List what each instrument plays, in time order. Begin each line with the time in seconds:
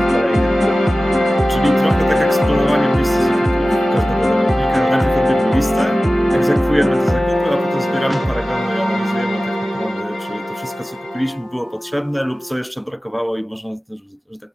Already playing: grand piano F3 G3 A3 C4 F4, string section G3 G4 F5
0.00 string section A4
0.09 grand piano C4, shaker
0.34 grand piano C4, kick, shaker
0.61 grand piano G3, shaker
0.87 grand piano F3, kick, shaker
1.13 grand piano C4, shaker
1.26 shaker
1.39 grand piano G4, kick, shaker
1.65 grand piano C4, shaker
1.90 grand piano F3, kick, shaker
2.15 grand piano G3, shaker
2.42 grand piano A3, kick, shaker
2.68 grand piano C4, shaker
2.94 grand piano F4, kick, shaker
3.19 grand piano C4, shaker
3.33 shaker
3.45 grand piano C4, kick, shaker
3.71 grand piano G3, shaker
3.97 grand piano F3, kick, shaker
4.23 grand piano C4, shaker
4.49 grand piano G4, kick, shaker
4.75 grand piano C4, shaker
5.00 grand piano F3, kick, shaker
5.26 grand piano G3, shaker
5.39 shaker
5.52 grand piano A3, kick, shaker
5.79 grand piano C4, shaker
6.04 grand piano F4, kick, shaker
6.30 grand piano C4, shaker
6.56 grand piano C4, kick, shaker
6.82 grand piano G3, shaker
6.94 shaker
7.07 grand piano F3, string section G3, kick
7.16 string section G4
7.23 string section A#4
7.31 string section F5
8.11 snare
8.24 kick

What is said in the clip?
w kolejnym planie. Nie? Czyli trochę tak jak z planowaniem listy zakupów każdego domownika. Najpierw robimy listę, egzekwujemy te zakupy, a potem zbieramy paragony i analizujemy tak naprawdę, czy to wszystko, co kupiliśmy, było potrzebne lub co jeszcze brakowało i można, też, że tak